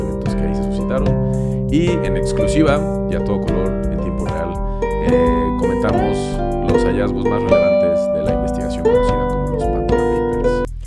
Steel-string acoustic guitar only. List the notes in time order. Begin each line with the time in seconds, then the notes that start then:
Already playing: C3 G3 E4 A#4 C5
0.27 G3 E4
0.79 C5
1.06 C3
1.88 G3 A#4
2.39 D5
2.68 G3
3.19 A#4
3.47 G3 E4
3.98 C5
4.26 G3
4.82 A#4
5.06 B3
5.12 B4
5.63 A#4
5.87 D3
5.93 G4
6.38 F4
6.68 B3
6.74 A#4
7.25 A#4
7.47 G3
7.51 D5
8.27 B3
8.85 B4
9.08 D3
9.58 F4 A4
9.88 B3 A#4
10.44 B4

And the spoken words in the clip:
eventos que ahí se suscitaron. Y en exclusiva, y a todo color, en tiempo real, eh, comentamos los hallazgos más relevantes de la investigación conocida como los Pandora Papers.